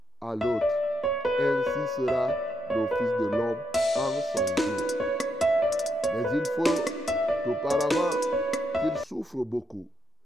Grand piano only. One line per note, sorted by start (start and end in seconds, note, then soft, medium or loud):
0.41 0.57 E5 loud
0.61 1.01 D5 medium
1.03 1.20 C#5 medium
1.25 1.64 B4 loud
1.66 2.05 C#5 medium
2.08 2.24 E5 loud
2.28 2.45 D5 medium
2.70 2.86 C#5 medium
2.91 3.30 B4 medium
3.33 3.49 D5 medium
3.74 3.91 E5 loud
3.95 4.34 D5 medium
4.37 4.53 C#5 medium
4.57 4.97 B4 medium
5.00 5.39 C#5 medium
5.41 5.57 E5 loud
5.62 5.78 D5 medium
6.03 6.20 C#5 medium
6.24 6.63 B4 medium
6.66 6.82 D5 loud
7.08 7.24 E5 loud
7.28 7.68 D5 medium
7.71 7.87 C#5 medium
7.91 8.30 B4 loud
8.33 8.72 C#5 medium
8.75 8.91 E5 loud
8.95 9.04 D5 medium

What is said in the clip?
à l'autre, ainsi sera le Fils de l'homme en son jour. Mais il faut auparavant qu'il souffre beaucoup